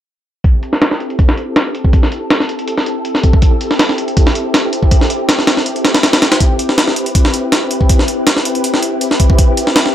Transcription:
0.44 string machine C4 E4 G4 A4, kick, closed hi-hat
0.63 closed hi-hat
0.73 snare
0.82 snare, closed hi-hat
0.91 snare
1.00 closed hi-hat
1.10 closed hi-hat
1.19 kick, closed hi-hat
1.29 snare
1.37 closed hi-hat
1.56 snare, closed hi-hat
1.75 closed hi-hat
1.84 kick
1.93 kick, closed hi-hat
2.03 snare
2.12 closed hi-hat
2.30 snare, closed hi-hat
2.40 snare
2.49 closed hi-hat
2.59 closed hi-hat
2.68 closed hi-hat
2.78 snare
2.86 closed hi-hat
3.05 closed hi-hat
3.15 snare
3.23 kick, closed hi-hat
3.33 kick
3.42 kick, closed hi-hat
3.61 closed hi-hat
3.71 snare
3.79 snare, closed hi-hat
3.89 snare
3.98 closed hi-hat
4.08 closed hi-hat
4.17 kick, closed hi-hat
4.27 snare
4.35 closed hi-hat
4.54 snare, closed hi-hat
4.73 closed hi-hat
4.83 kick
4.91 kick, closed hi-hat
5.01 snare
5.10 closed hi-hat
5.29 snare, closed hi-hat
5.39 snare
5.47 snare, closed hi-hat
5.57 snare
5.66 closed hi-hat
5.76 closed hi-hat
5.85 snare, closed hi-hat
5.94 snare, closed hi-hat
6.03 snare, closed hi-hat
6.13 snare, closed hi-hat
6.22 snare, closed hi-hat
6.32 snare, closed hi-hat
6.40 string machine B4, kick, closed hi-hat
6.59 closed hi-hat
6.69 snare
6.78 snare, closed hi-hat
6.88 snare
6.96 closed hi-hat
7.06 closed hi-hat
7.15 kick, closed hi-hat
7.25 snare
7.34 closed hi-hat
7.52 snare, closed hi-hat
7.71 closed hi-hat
7.81 kick
7.89 kick, closed hi-hat
7.99 snare
8.08 closed hi-hat
8.27 snare, closed hi-hat
8.37 snare
8.45 closed hi-hat
8.55 closed hi-hat
8.64 closed hi-hat
8.74 snare
8.82 closed hi-hat
9.01 closed hi-hat
9.11 snare
9.20 kick, closed hi-hat
9.30 kick
9.39 kick, closed hi-hat
9.57 closed hi-hat
9.67 snare
9.76 snare, closed hi-hat
9.86 snare

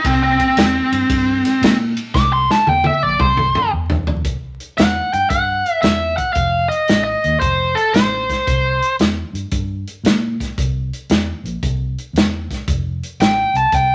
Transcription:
0.04 fingered electric bass C2, lead electric guitar C4, kick, ride
0.23 lead electric guitar C4
0.40 kick, ride
0.57 fingered electric bass E2, snare, ride
0.92 fingered electric bass G2, ride
1.10 fingered electric bass G2, kick, ride
1.45 snare, ride
1.61 fingered electric bass A#2, snare, ride
1.97 ride
2.14 fingered electric bass C2, lead electric guitar D6, kick, snare
2.33 lead electric guitar C6
2.51 lead electric guitar A5, snare
2.67 fingered electric bass E2, lead electric guitar G5, high tom
2.84 lead electric guitar E5, high tom
3.03 fingered electric bass A#1, lead electric guitar D5
3.19 fingered electric bass C2, lead electric guitar C5, kick, mid tom
3.37 mid tom
3.55 mid tom
3.73 fingered electric bass E2
3.90 floor tom
4.07 floor tom
4.25 fingered electric bass C2, kick, closed hi-hat
4.60 closed hi-hat
4.78 fingered electric bass E2, lead electric guitar F#5, snare, closed hi-hat
5.13 fingered electric bass G2, lead electric guitar G5, closed hi-hat
5.30 fingered electric bass G2, lead electric guitar F#5, kick, closed hi-hat
5.66 closed hi-hat
5.82 fingered electric bass E2, lead electric guitar E5, snare, closed hi-hat
6.17 lead electric guitar F#5, kick, closed hi-hat
6.33 fingered electric bass F1, lead electric guitar F5, kick, closed hi-hat
6.68 lead electric guitar D#5, closed hi-hat
6.88 fingered electric bass A1, snare, closed hi-hat
7.04 lead electric guitar D#5
7.24 fingered electric bass D#2, closed hi-hat
7.40 fingered electric bass F1, lead electric guitar C5, kick, closed hi-hat
7.75 lead electric guitar A4, closed hi-hat
7.93 fingered electric bass A1, lead electric guitar C5, snare, closed hi-hat
8.30 kick, snare, closed hi-hat
8.47 fingered electric bass C2, kick, closed hi-hat
8.82 closed hi-hat
8.99 fingered electric bass E2, snare, closed hi-hat
9.33 fingered electric bass G2, closed hi-hat
9.51 fingered electric bass G2, kick, closed hi-hat
9.87 closed hi-hat
10.04 fingered electric bass A#2, snare, closed hi-hat
10.40 kick, snare, closed hi-hat
10.58 fingered electric bass C2, kick, closed hi-hat
10.93 closed hi-hat
11.09 fingered electric bass E2, snare, closed hi-hat
11.44 fingered electric bass A#1, closed hi-hat
11.63 fingered electric bass C2, kick, closed hi-hat
11.98 closed hi-hat
12.13 fingered electric bass E2, closed hi-hat
12.17 snare
12.50 kick, snare, closed hi-hat
12.68 fingered electric bass F1, kick, closed hi-hat
13.03 closed hi-hat
13.20 fingered electric bass A1, lead electric guitar G5, snare, closed hi-hat
13.54 fingered electric bass C2, lead electric guitar A5, closed hi-hat
13.72 fingered electric bass C2, lead electric guitar G5, kick, closed hi-hat

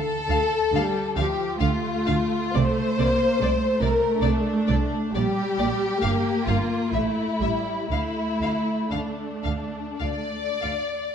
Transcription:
Already playing: violin section A4
0.29 double bass section D2, cello section D3, violin section F5
0.73 double bass section D2, cello section D3, viola section G3, violin section F5
1.17 double bass section D2, cello section D3, viola section F3, violin section G4 F5
1.60 double bass section D2, cello section D3, viola section A3, violin section F4 F5
2.07 double bass section D2, cello section D3, violin section F5
2.55 double bass section C2, cello section C3, viola section A3, violin section C5 D5
2.99 double bass section C2, cello section C3, viola section A#3, violin section D5
3.40 double bass section C2, cello section C3, viola section A3, violin section D5
3.81 double bass section C2, cello section C3, violin section A#4 D5
4.22 double bass section C2, cello section C3, violin section D4 D5
4.68 double bass section C2, cello section C3, violin section D5
5.15 double bass section A#1, cello section A#2, viola section G3, violin section G4 D5
5.59 double bass section A#1, cello section A#2, violin section D5
6.02 double bass section G1, cello section G2, viola section A#3, violin section F5
6.47 double bass section G1, cello section G2, violin section F4 F5
6.93 double bass section A1, cello section A2, viola section A3, violin section E4 E5
7.41 double bass section A1, cello section A2, viola section G3, violin section E5
7.91 double bass section D2, cello section D3, viola section A3, violin section E4 F5
8.41 double bass section D2, cello section D3, violin section F5
8.90 double bass section D2, cello section D3, violin section D4 F5
9.44 double bass section D2, cello section D3, violin section F5
10.00 double bass section D2, cello section D3, violin section D5 F5
10.62 double bass section D2, cello section D3, violin section F5

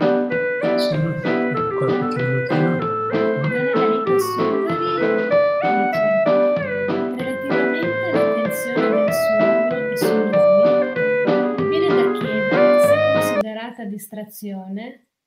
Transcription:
0.01 upright piano G3 B3 D4, snare
0.30 upright bass E2, clarinet B4, kick
0.61 upright piano G3 B3 E4, clarinet D5, snare
0.92 upright bass B1, clarinet C5, kick
1.23 upright piano G3 B3, clarinet B4, snare
1.28 upright piano E4
1.54 upright bass E2, clarinet A4, kick
1.71 clarinet G4
1.88 upright piano G3 B3 G4, snare
2.02 clarinet A4
2.17 upright bass E2, clarinet B4, kick, snare
2.49 upright piano G3 B3 G4, clarinet C5, snare
2.79 upright bass A1, clarinet A4, kick
3.11 upright piano A3 C4 E4, clarinet C5, snare
3.43 upright bass E2, clarinet B4, kick
3.74 upright piano A3 C4 E4, clarinet A4, snare
4.06 upright bass A1, clarinet G4, kick
4.21 clarinet F#4
4.38 upright piano A3 C4 E4, snare
4.52 clarinet G4
4.67 upright bass F#1, clarinet A4, kick, snare
4.86 snare
4.98 upright piano A3, clarinet B4, snare
5.02 upright piano C4 E4
5.17 snare
5.30 upright bass G1, clarinet D5, kick
5.61 clarinet F#5, snare
5.66 upright piano G3 B3 D4
5.93 upright bass D2, clarinet E5, kick
6.26 upright piano G3 B3 D4, clarinet D5, snare
6.42 snare
6.57 upright bass G1, clarinet B4, kick
6.88 upright piano G3 B3 E4, snare
7.19 upright bass G1, clarinet C5, kick
7.49 upright piano G3 B3 E4, clarinet B4, snare
7.83 upright bass A1, clarinet C5, kick
8.12 upright piano A3 C4 E4, clarinet D5, snare
8.45 upright bass E2, clarinet C5, kick
8.75 upright piano A3 C4 E4, clarinet B4, snare
8.81 clarinet A4 B4
8.92 clarinet D5
9.08 upright bass E1, clarinet E5, kick
9.39 upright piano G3 B3 E4, snare
9.70 upright bass D2, clarinet B4, kick
10.01 upright piano F#3 A3 D4, clarinet C5, snare
10.33 upright bass G1, clarinet D5, kick
10.63 upright piano G3 B3 D4, snare
10.82 clarinet C5
10.95 upright bass D2, clarinet B4, kick
11.25 upright piano G3 B3 D4, clarinet G4, snare
11.43 clarinet G#4
11.58 upright bass G1, clarinet G4, kick
11.88 upright piano G3 B3 F4, snare
12.07 clarinet G#4
12.21 upright bass D2, clarinet C5, kick
12.51 upright piano G3 B3 F4, snare
12.57 clarinet D5
12.83 upright bass G#1, kick
12.88 clarinet D#5
13.14 upright piano G#3 C4 D#4, snare
13.36 clarinet D5

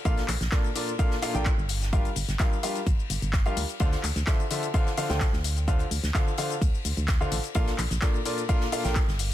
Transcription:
0.05 fm bass A#1, upright piano A#2 D4 F4 A4 A#4 F5, kick, closed hi-hat, ride, shaker
0.18 snare, closed hi-hat, shaker
0.28 fm bass A#1, clap, open hi-hat, ride, shaker
0.41 fm bass A#1, snare, closed hi-hat, shaker
0.51 upright piano A#2 D4 F4 A4 A#4 D5, kick, snare, clap, closed hi-hat, ride, shaker
0.64 ride, shaker
0.76 upright piano A#2 D4 F4 A4 A#4 D5, open hi-hat, ride, shaker
0.88 closed hi-hat, shaker
0.99 upright piano A#2 D4 F4 A4 A#4 F5, kick, closed hi-hat, ride, shaker
1.11 snare, shaker
1.22 upright piano A#2 D4 F4 A4 A#4 F5, snare, open hi-hat, ride, shaker
1.34 fm bass A#1, upright piano A#2 D4 F4 A4 A#4 G5, closed hi-hat, ride, shaker
1.45 kick, clap, closed hi-hat, ride, shaker
1.58 fm bass G1, shaker
1.69 open hi-hat, ride, shaker
1.82 snare, closed hi-hat, shaker
1.93 upright piano G3 D4 F4 G4 A#4 F5, kick, closed hi-hat, ride, shaker
2.05 closed hi-hat, ride, shaker
2.16 fm bass G1, open hi-hat, ride, shaker
2.29 fm bass G1, snare, closed hi-hat, shaker
2.39 upright piano G3 D4 F4 G4 A#4 F5, kick, snare, clap, closed hi-hat, ride, shaker
2.53 shaker
2.63 upright piano G3 D4 F4 G4 A#4 F5, open hi-hat, ride, shaker
2.75 closed hi-hat, ride, shaker
2.87 fm bass G1, kick, closed hi-hat, ride, shaker
3.00 shaker
3.10 fm bass G1, open hi-hat, ride, shaker
3.22 fm bass G1, closed hi-hat, shaker
3.33 kick, snare, clap, closed hi-hat, ride, shaker
3.46 upright piano G3 D4 F4 G4 A#4 F5, closed hi-hat, shaker
3.57 fm bass D2, open hi-hat, ride, shaker
3.69 closed hi-hat, ride, shaker
3.80 fm bass D2, upright piano D3 D4 F4 A4 C5 F5, kick, closed hi-hat, ride, shaker
3.92 snare, closed hi-hat, shaker
4.03 fm bass D2, clap, open hi-hat, ride, shaker
4.15 fm bass D2, snare, closed hi-hat, shaker
4.27 upright piano D3 D4 F4 A4 C5 E5, kick, snare, clap, closed hi-hat, ride, shaker
4.40 ride, shaker
4.51 upright piano D3 D4 F4 A4 C5 E5, open hi-hat, ride, shaker
4.63 closed hi-hat, shaker
4.74 upright piano D3 D4 F4 A4 C5 F5, kick, closed hi-hat, ride, shaker
4.86 snare, shaker
4.97 upright piano D3 D4 F4 A4 C5 F5, open hi-hat, shaker
5.10 fm bass D2, upright piano D3 D4 F4 A4 C5 G5, snare, closed hi-hat, shaker
5.20 kick, snare, clap, closed hi-hat, ride, shaker
5.33 fm bass D2, snare, shaker
5.44 open hi-hat, ride, shaker
5.57 closed hi-hat, shaker
5.68 upright piano D3 D4 F4 A4 C5 F5, kick, closed hi-hat, ride, shaker
5.79 closed hi-hat, ride, shaker
5.91 fm bass D2, open hi-hat, ride, shaker
6.03 fm bass D2, snare, closed hi-hat, shaker
6.14 upright piano D3 D4 F4 A4 C5 F5, kick, snare, clap, closed hi-hat, ride, shaker
6.28 shaker
6.37 upright piano D3 D4 F4 A4 C5 F5, open hi-hat, ride, shaker
6.50 closed hi-hat, ride, shaker
6.61 fm bass D2, kick, closed hi-hat, ride, shaker
6.75 shaker
6.85 fm bass D2, open hi-hat, ride, shaker
6.97 fm bass D2, closed hi-hat, shaker
7.08 kick, snare, clap, closed hi-hat, ride, shaker
7.21 upright piano D3 D4 F4 A4 C5 F5, shaker
7.32 fm bass A1, open hi-hat, ride, shaker
7.43 closed hi-hat, ride, shaker
7.55 fm bass A#1, upright piano A#2 D4 F4 A4 A#4 F5, kick, closed hi-hat, ride, shaker
7.67 snare, closed hi-hat, shaker
7.78 fm bass A#1, clap, open hi-hat, ride, shaker
7.90 fm bass A#1, snare, closed hi-hat, shaker
8.01 upright piano A#2 D4 F4 A4 A#4 D5, kick, snare, clap, closed hi-hat, ride, shaker
8.14 ride, shaker
8.25 upright piano A#2 D4 F4 A4 A#4 D5, open hi-hat, ride, shaker
8.38 closed hi-hat, shaker
8.49 upright piano A#2 D4 F4 A4 A#4 F5, kick, closed hi-hat, ride, shaker
8.61 snare, shaker
8.72 upright piano A#2 D4 F4 A4 A#4 F5, open hi-hat, shaker
8.85 fm bass A#1, upright piano A#2 D4 F4 A4 A#4 G5, snare, closed hi-hat, shaker
8.95 kick, snare, clap, closed hi-hat, ride, shaker
9.08 fm bass G1, snare, shaker
9.19 open hi-hat, ride, shaker

